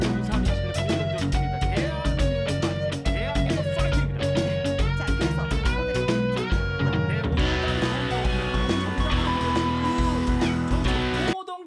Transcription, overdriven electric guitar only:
0.04 0.30 B2 medium
0.04 0.30 G#3 medium
0.34 0.46 B2 medium
0.34 0.46 F#3 medium
0.49 0.74 F#2 medium
0.49 0.74 C#3 medium
0.78 0.90 F#2 medium
0.78 0.90 C#3 medium
0.92 1.18 F#2 medium
0.92 1.18 D#3 medium
1.22 1.33 F#2 medium
1.22 1.34 C#3 medium
1.35 1.60 F#2 medium
1.35 1.60 C#3 medium
1.63 1.75 F#2 medium
1.63 1.75 C#3 medium
1.77 2.03 F#2 medium
1.77 2.03 D#3 medium
2.05 2.18 F#2 medium
2.05 2.18 C#3 medium
2.19 2.46 F#2 medium
2.19 2.46 C#3 medium
2.48 2.61 F#2 medium
2.48 2.62 C#3 medium
2.63 2.89 F#2 medium
2.63 2.90 D#3 medium
2.92 3.05 F#2 medium
2.92 3.05 C#3 medium
3.08 3.33 F#2 medium
3.08 3.33 C#3 medium
3.36 3.48 F#2 medium
3.36 3.49 C#3 medium
3.49 3.76 F#2 medium
3.49 3.76 D#3 medium
3.79 3.91 F#2 medium
3.79 3.91 C#3 medium
3.92 4.19 F#2 medium
3.92 4.19 C#3 medium
4.21 4.34 F#2 medium
4.21 4.35 C#3 medium
4.35 4.62 F#2 medium
4.35 4.62 D#3 medium
4.65 4.78 F#2 medium
4.65 4.78 C#3 medium
4.79 5.06 F#2 medium
4.79 5.06 C#3 medium
5.09 5.21 F#2 medium
5.09 5.21 C#3 medium
5.22 5.48 F#2 medium
5.22 5.49 D#3 medium
5.52 5.64 F#2 medium
5.52 5.65 C#3 medium
5.66 5.92 B2 medium
5.66 5.92 F#3 medium
5.96 6.07 B2 medium
5.96 6.08 F#3 medium
6.08 6.35 B2 medium
6.08 6.35 G#3 medium
6.37 6.51 B2 medium
6.37 6.51 F#3 medium
6.51 6.78 F#2 medium
6.51 6.78 C#3 medium
6.80 6.92 F#2 medium
6.80 6.93 C#3 medium
6.93 7.21 F#2 medium
6.93 7.21 D#3 medium
7.24 7.37 F#2 medium
7.24 7.37 C#3 medium
7.37 9.10 B2 medium
7.37 9.11 F#3 medium
7.37 10.88 B3 medium
9.10 10.83 E2 medium
9.10 10.84 B2 medium
9.10 10.85 E3 medium
10.85 11.33 B2 medium
10.85 11.33 F#3 medium
10.85 11.33 B3 loud

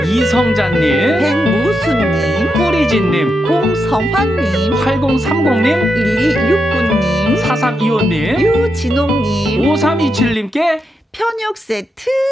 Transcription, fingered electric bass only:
0.00 0.33 E2 medium
0.36 0.70 G1 medium
0.72 0.89 D2 medium
0.91 1.42 G2 medium
1.45 1.79 A1 medium
1.81 1.99 A1 medium
2.00 2.51 E2 medium
2.55 2.88 D2 medium
2.91 3.08 A1 medium
3.09 3.60 D3 medium
3.64 3.98 A1 medium
4.00 4.17 A1 medium
4.19 4.69 E2 medium
4.73 5.07 G1 medium
5.09 5.26 D2 medium
5.28 5.78 G2 medium
5.82 6.16 A1 medium
6.18 6.35 A1 medium
6.37 6.87 E2 medium
6.91 7.25 D2 medium
7.27 7.44 A1 medium
7.45 7.96 D3 medium
8.00 8.34 A1 medium
8.36 8.53 A1 medium
8.54 9.05 E2 medium
9.09 9.43 G1 medium
9.46 9.63 D2 medium
9.64 10.15 G2 medium
10.18 10.34 A1 medium

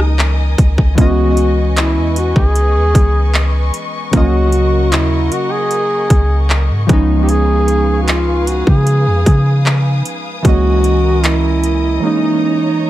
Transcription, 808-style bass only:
0.00 0.55 C#2 loud
0.59 0.77 C#2 loud
0.78 0.97 C#2 loud
0.98 1.98 C#2 loud
1.97 2.34 E2 loud
2.36 2.77 C#2 loud
2.76 2.94 D#2 loud
2.95 3.71 C#2 loud
4.13 4.94 C#2 loud
4.92 5.30 D#2 loud
6.10 6.71 C#2 loud
6.70 6.89 G#2 medium
6.89 8.63 C#2 loud
8.67 9.08 C#3 loud
9.07 9.26 F2 loud
9.27 10.02 C#3 loud
10.45 11.99 C#2 loud

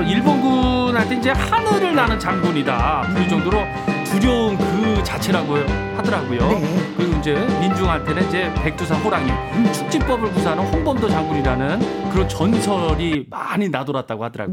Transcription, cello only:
0.13 0.18 C2 medium
0.26 0.34 C2 medium
0.49 0.54 C2 medium
0.63 0.71 G2 medium
0.85 0.90 G2 medium
0.99 1.07 F#2 medium
1.22 1.26 F#2 medium
1.35 1.43 G2 medium
1.57 1.62 G2 medium
1.71 1.79 B2 medium
1.93 2.01 D3 medium
2.07 2.15 B2 medium
2.30 2.38 B2 loud
2.43 2.51 B2 medium
2.66 2.70 B2 medium
2.79 2.87 F2 loud
3.02 3.06 F2 medium
3.15 3.23 F2 medium
3.38 3.43 F2 medium
3.52 3.60 C3 medium
3.74 3.79 C3 medium
3.88 3.96 D3 medium
4.10 4.15 D3 medium
4.24 4.32 C2 medium
4.47 4.51 C2 medium
4.60 4.68 E2 medium
4.83 4.91 G2 loud
4.96 5.04 F2 loud
5.19 5.27 A2 medium
5.32 5.40 A2 medium
5.55 5.59 A2 medium
5.68 5.76 G2 medium
5.91 5.95 G2 medium
6.05 6.13 G2 medium
6.27 6.31 G2 medium
6.40 6.48 D3 medium
6.63 6.67 D3 medium
6.76 6.84 B2 medium
6.99 7.04 B2 medium
7.12 7.20 C2 medium
7.35 7.40 C2 medium
7.49 7.57 E2 medium
7.71 7.79 G2 medium
7.85 7.93 E2 medium
8.07 8.15 E2 medium
8.20 8.28 E2 medium
8.43 8.47 E2 medium
8.56 8.64 F2 medium
8.79 8.84 F2 medium
8.93 9.01 F2 loud
9.16 9.20 F2 medium
9.29 9.37 C3 medium
9.51 9.56 C3 medium
9.65 9.73 D3 medium
9.88 9.92 D3 medium
10.01 10.09 C2 medium
10.24 10.28 C2 medium
10.37 10.45 E2 medium
10.60 10.68 G2 medium
10.73 10.81 E2 medium
10.96 11.04 E2 medium
11.10 11.18 E2 medium
11.32 11.36 E2 medium
11.45 11.53 C2 loud
11.69 11.73 C2 medium
11.82 11.90 C2 medium
12.05 12.09 C2 medium
12.17 12.25 G2 medium
12.41 12.45 G2 medium
12.54 12.62 A2 medium
12.76 12.80 A2 medium
12.89 12.97 F2 medium

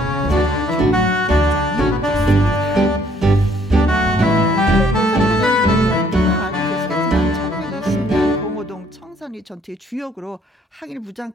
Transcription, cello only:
0.00 0.30 C#3 medium
0.32 0.66 D3 medium
0.68 0.79 E3 medium
0.92 1.27 F#3 medium
1.28 1.74 D3 medium
1.76 1.89 C#3 medium
1.90 1.96 B2 medium
2.03 2.96 D3 medium
3.71 3.83 D3 medium
3.85 4.18 F#3 medium
4.20 4.54 E3 loud
4.56 4.90 G3 loud
4.92 5.15 A3 medium
5.18 5.40 A3 loud
5.42 5.64 B3 loud
5.67 5.88 A3 loud
5.92 6.02 E3 medium
6.15 6.48 F#3 medium
6.52 6.85 D3 medium
6.89 7.11 E3 medium
7.15 7.48 D3 medium
7.50 7.57 E3 medium
7.58 7.67 D3 medium
7.68 7.76 C#3 soft
7.77 7.86 D3 medium
8.10 8.33 D3 medium

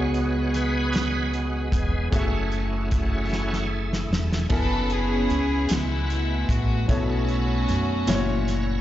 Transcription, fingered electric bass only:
0.00 1.69 C#2 medium
1.72 2.09 E1 medium
2.13 4.07 F#1 medium
4.11 4.47 E1 medium
4.50 5.26 F#1 medium
5.31 5.67 C#2 medium
5.71 6.45 C#2 medium
6.49 6.85 A1 medium
6.89 7.64 B1 medium
7.70 8.05 F#2 medium
8.08 8.80 F#1 medium

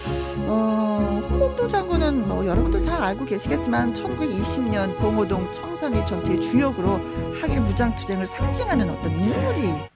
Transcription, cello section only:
0.06 0.14 C#2 medium
0.38 0.46 C#2 soft
0.98 1.06 C#2 soft
1.29 1.37 C#2 soft
1.61 1.69 C#2 soft
1.91 1.99 C#2 soft
2.22 2.30 C#2 soft
2.53 2.61 E2 medium
2.84 2.92 E2 soft
3.46 3.54 E2 medium
3.77 3.85 E2 soft
4.08 4.16 E2 soft
4.39 4.47 E2 soft
4.69 4.77 E2 soft
5.00 5.08 E2 medium
5.31 5.39 E2 soft
5.94 6.02 E2 medium
6.25 6.33 E2 soft
6.55 6.63 E2 soft
6.86 6.94 E2 medium
7.17 7.25 E2 soft
7.47 7.55 F#2 medium
7.78 7.86 F#2 soft
8.40 8.48 F#2 medium
8.71 8.79 F#2 soft
9.02 9.10 F#2 soft
9.33 9.41 F#2 medium
9.63 9.71 F#2 soft

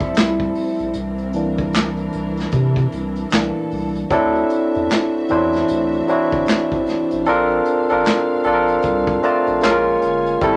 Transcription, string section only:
0.00 0.91 F3 medium
0.00 3.27 C4 medium
0.00 0.91 E4 medium
0.00 0.91 A4 medium
0.94 4.07 E3 medium
0.94 4.07 D4 medium
0.94 3.29 A#4 medium
3.31 4.10 A#2 medium
3.31 4.09 A4 medium
4.10 9.59 D4 medium
4.10 7.23 F#4 medium
4.10 9.59 C5 medium
4.10 7.23 E5 medium
7.27 9.61 F5 medium
9.63 10.41 F4 medium
9.63 10.41 C#5 medium
9.63 10.41 G#5 medium
10.41 10.56 G4 medium
10.41 10.56 C5 medium
10.41 10.56 E5 medium
10.41 10.56 A5 medium

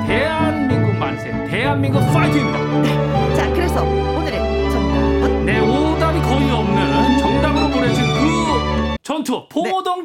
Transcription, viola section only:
0.07 0.16 A3 medium
0.07 0.15 D4 medium
0.39 0.47 A3 soft
0.39 0.47 D4 soft
0.69 0.78 A3 soft
0.69 0.77 D4 soft
1.00 1.09 A3 soft
1.00 1.08 D4 soft
1.31 1.39 A3 soft
1.31 1.39 C#4 soft
1.62 1.70 A3 soft
1.62 1.70 C#4 soft
1.94 3.10 D4 medium
1.94 3.10 A4 medium
3.15 3.73 B3 medium
3.15 3.73 G4 medium
3.74 4.31 B3 medium
3.74 4.31 G4 medium
4.32 4.90 A3 medium
4.32 4.90 G4 medium
4.91 5.49 A3 medium
4.91 5.49 G4 medium
5.50 6.07 A3 medium
5.50 6.07 F#4 medium
6.08 6.66 A3 medium
6.08 6.66 F#4 medium
6.67 6.75 A3 medium
6.67 6.75 G4 medium
6.96 7.04 A3 medium
6.96 7.05 G4 medium
7.26 7.34 A3 medium
7.26 7.34 G4 medium
7.56 7.64 A3 medium
7.56 7.64 G4 medium
7.86 7.94 A3 medium
7.86 7.94 F#4 medium
8.16 8.24 A3 medium
8.16 8.24 F#4 medium
8.46 8.54 A3 medium
8.46 8.54 F#4 medium
8.76 8.84 A3 medium
8.76 8.84 F#4 medium

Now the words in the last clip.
대한민국 만세. 대한민국 파이팅입니다. 네. 자, 그래서 오늘의 정답은? 네, 오답이 거의 없는 음. 정답으로 보내준 그 전투, 봉호동 네.